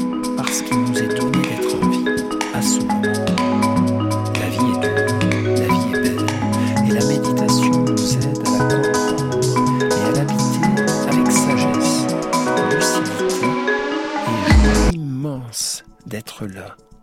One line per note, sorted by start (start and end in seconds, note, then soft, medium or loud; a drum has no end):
0.00 2.86 G#3 medium
0.00 2.86 D#4 medium
0.00 2.86 G#4 medium
0.00 2.86 B4 medium
0.00 shaker soft
0.13 0.22 D#4 medium
0.23 0.36 B3 medium
0.23 muted conga soft
0.23 shaker medium
0.38 shaker soft
0.47 finger snap loud
0.47 shaker soft
0.61 muted conga soft
0.71 0.85 B3 medium
0.71 high conga medium
0.71 shaker medium
0.86 shaker soft
0.96 1.08 G#4 medium
0.96 shaker soft
1.10 1.19 G#4 medium
1.10 muted conga soft
1.10 shaker soft
1.20 1.32 B3 medium
1.20 high conga medium
1.20 shaker medium
1.33 1.43 D#4 medium
1.33 finger snap medium
1.33 high conga medium
1.33 low conga loud
1.33 shaker soft
1.44 finger snap loud
1.44 muted conga soft
1.44 shaker soft
1.58 1.64 F#4 medium
1.69 shaker medium
1.82 1.88 B3 medium
1.82 muted conga soft
1.82 low conga loud
1.82 shaker soft
1.93 shaker soft
2.06 2.16 G#4 medium
2.17 muted conga soft
2.17 high conga loud
2.17 shaker medium
2.31 2.40 D#4 medium
2.31 shaker soft
2.41 finger snap loud
2.41 shaker medium
2.55 2.65 G#3 medium
2.55 muted conga soft
2.55 high conga medium
2.65 2.73 B3 medium
2.65 high conga medium
2.65 shaker medium
2.80 shaker soft
2.89 6.73 G#2 medium
2.89 3.03 G#3 medium
2.89 6.73 B3 medium
2.89 6.73 F#4 medium
2.89 6.73 C#5 medium
2.89 6.73 D#5 medium
2.89 shaker soft
3.03 3.13 G#4 medium
3.03 muted conga soft
3.03 shaker soft
3.14 shaker medium
3.27 finger snap medium
3.27 high conga medium
3.27 low conga medium
3.27 shaker soft
3.38 3.50 B3 medium
3.38 finger snap loud
3.38 muted conga soft
3.38 shaker soft
3.52 3.61 G#3 medium
3.62 3.75 B3 medium
3.62 high conga medium
3.62 shaker medium
3.76 3.85 B3 medium
3.76 muted conga soft
3.76 low conga loud
3.76 shaker soft
3.87 shaker medium
4.00 4.10 D#4 medium
4.11 4.23 B3 medium
4.11 muted conga soft
4.11 shaker medium
4.25 shaker soft
4.35 finger snap loud
4.35 shaker medium
4.49 muted conga soft
4.59 4.72 B3 medium
4.59 high conga medium
4.59 shaker medium
4.74 shaker soft
4.83 4.96 G#4 medium
4.83 shaker soft
4.97 5.06 G#4 medium
4.97 muted conga soft
4.97 shaker soft
5.07 5.20 B3 medium
5.07 high conga medium
5.07 shaker medium
5.20 5.31 D#4 medium
5.20 finger snap medium
5.20 high conga medium
5.20 low conga loud
5.20 shaker soft
5.32 finger snap medium
5.32 muted conga soft
5.32 shaker medium
5.45 5.51 F#4 medium
5.56 high conga medium
5.56 shaker medium
5.69 5.75 B3 medium
5.69 muted conga soft
5.69 low conga medium
5.69 shaker soft
5.81 shaker soft
5.93 6.03 G#4 medium
5.93 shaker soft
6.04 muted conga soft
6.04 high conga loud
6.04 shaker medium
6.18 6.27 D#4 medium
6.18 shaker soft
6.28 finger snap loud
6.28 shaker soft
6.42 6.52 G#3 medium
6.42 muted conga soft
6.42 high conga medium
6.52 6.60 B3 medium
6.52 high conga medium
6.52 shaker medium
6.67 shaker soft
6.76 6.90 G#3 medium
6.76 10.60 G#3 medium
6.76 10.60 D#4 medium
6.76 10.60 G#4 medium
6.76 10.60 B4 medium
6.76 closed hi-hat medium
6.76 mid tom soft
6.76 riser medium
6.76 shaker soft
6.90 7.00 G#4 loud
6.90 closed hi-hat soft
6.90 shaker soft
7.01 8.56 B3 medium
7.01 8.56 D#4 medium
7.01 8.56 G#4 medium
7.01 8.56 B4 medium
7.01 open hi-hat medium
7.01 shaker medium
7.14 closed hi-hat soft
7.14 shaker soft
7.24 7.37 B3 medium
7.24 closed hi-hat medium
7.24 mid tom soft
7.24 shaker soft
7.38 7.48 G#3 medium
7.38 closed hi-hat soft
7.49 7.61 B3 medium
7.49 open hi-hat medium
7.49 mid tom medium
7.49 shaker medium
7.63 7.72 B3 loud
7.63 shaker soft
7.73 closed hi-hat medium
7.73 mid tom soft
7.73 shaker soft
7.87 7.96 D#4 medium
7.87 closed hi-hat soft
7.97 8.10 B3 medium
7.97 open hi-hat medium
7.97 shaker medium
8.11 mid tom medium
8.11 shaker soft
8.21 closed hi-hat medium
8.21 mid tom medium
8.21 shaker medium
8.35 closed hi-hat soft
8.45 8.59 B3 loud
8.45 open hi-hat medium
8.45 shaker medium
8.59 8.92 B3 medium
8.59 8.92 D#4 medium
8.59 8.92 G#4 medium
8.59 8.92 B4 loud
8.59 mid tom medium
8.59 shaker soft
8.70 8.83 G#4 medium
8.70 closed hi-hat medium
8.70 mid tom medium
8.70 shaker medium
8.83 8.93 G#4 medium
8.83 closed hi-hat soft
8.83 shaker soft
8.94 9.06 B3 medium
8.94 9.10 B3 medium
8.94 9.10 D#4 medium
8.94 9.10 G#4 medium
8.94 9.10 B4 medium
8.94 open hi-hat medium
8.94 shaker medium
9.08 9.17 D#4 medium
9.08 closed hi-hat soft
9.08 shaker soft
9.18 closed hi-hat medium
9.18 mid tom medium
9.18 shaker soft
9.32 9.38 F#4 medium
9.32 closed hi-hat soft
9.42 open hi-hat medium
9.42 mid tom medium
9.42 shaker medium
9.56 9.62 B3 loud
9.56 shaker soft
9.67 closed hi-hat medium
9.67 mid tom medium
9.67 shaker medium
9.80 9.90 G#4 loud
9.80 closed hi-hat soft
9.91 10.13 B3 medium
9.91 10.14 D#4 medium
9.91 10.13 G#4 medium
9.91 10.13 B4 loud
9.91 open hi-hat medium
9.91 shaker medium
10.05 10.14 D#4 medium
10.05 shaker soft
10.15 closed hi-hat medium
10.15 mid tom medium
10.15 shaker medium
10.29 10.39 G#3 medium
10.29 closed hi-hat soft
10.39 10.47 B3 medium
10.39 open hi-hat medium
10.39 mid tom medium
10.39 shaker medium
10.54 shaker soft
10.63 13.51 G#2 medium
10.63 10.77 G#3 loud
10.63 13.51 B3 medium
10.63 13.51 F#4 medium
10.63 12.55 C#5 medium
10.63 13.51 D#5 medium
10.63 closed hi-hat medium
10.63 mid tom medium
10.63 shaker medium
10.77 10.87 G#4 medium
10.77 closed hi-hat soft
10.77 shaker soft
10.87 12.43 B3 medium
10.87 12.43 D#4 medium
10.87 12.43 F#4 medium
10.87 12.43 B4 medium
10.87 open hi-hat medium
10.87 mid tom medium
10.87 shaker medium
11.02 closed hi-hat soft
11.02 shaker soft
11.12 11.24 B3 medium
11.12 closed hi-hat medium
11.12 mid tom medium
11.12 shaker medium
11.26 11.35 G#3 medium
11.26 closed hi-hat soft
11.36 11.49 B3 loud
11.36 open hi-hat medium
11.36 mid tom medium
11.36 shaker loud
11.50 11.59 B3 loud
11.50 shaker soft
11.60 closed hi-hat medium
11.60 mid tom medium
11.60 shaker medium
11.74 11.84 D#4 medium
11.74 closed hi-hat soft
11.85 11.97 B3 medium
11.85 open hi-hat medium
11.85 mid tom medium
11.85 shaker medium
11.98 mid tom medium
11.98 shaker soft
12.09 closed hi-hat medium
12.09 mid tom medium
12.09 shaker medium
12.22 closed hi-hat soft
12.33 12.46 B3 loud
12.33 open hi-hat medium
12.33 mid tom medium
12.33 shaker medium
12.46 12.79 B3 loud
12.46 12.79 D#4 medium
12.46 12.79 F#4 medium
12.46 12.79 B4 loud
12.46 mid tom medium
12.46 shaker soft
12.57 12.70 G#4 loud
12.57 13.53 B4 medium
12.57 closed hi-hat medium
12.57 mid tom medium
12.57 shaker medium
12.71 12.80 G#4 loud
12.71 closed hi-hat soft
12.71 mid tom medium
12.71 shaker soft
12.81 12.94 B3 medium
12.81 12.97 B3 medium
12.81 12.97 D#4 medium
12.81 12.97 F#4 medium
12.81 12.97 B4 medium
12.81 open hi-hat medium
12.81 mid tom loud
12.81 shaker medium
12.95 13.04 D#4 medium
12.95 closed hi-hat soft
12.95 mid tom medium
12.95 shaker soft
13.05 closed hi-hat medium
13.05 mid tom medium
13.05 shaker medium
13.19 13.25 F#4 medium
13.19 closed hi-hat soft
13.19 mid tom medium
13.30 open hi-hat medium
13.30 mid tom loud
13.30 shaker loud
13.43 13.49 B3 loud
13.43 mid tom medium
13.43 shaker soft
13.68 13.77 G#4 loud
13.92 14.01 D#4 medium
14.16 14.26 G#3 medium
14.26 14.34 B3 medium
14.50 14.91 G#1 loud
14.50 14.64 G#3 loud
14.50 14.91 G#3 medium
14.50 14.91 D#4 medium
14.50 14.91 G#4 medium
14.50 14.91 B4 medium
14.50 kick loud
14.50 closed hi-hat medium
14.50 crash loud
14.50 downlifter medium
14.50 shaker medium
14.64 14.74 G#4 loud
14.64 closed hi-hat soft
14.64 shaker soft
14.74 14.91 B3 medium
14.74 14.91 D#4 medium
14.74 14.91 G#4 medium
14.74 14.91 B4 medium
14.74 open hi-hat medium
14.74 shaker medium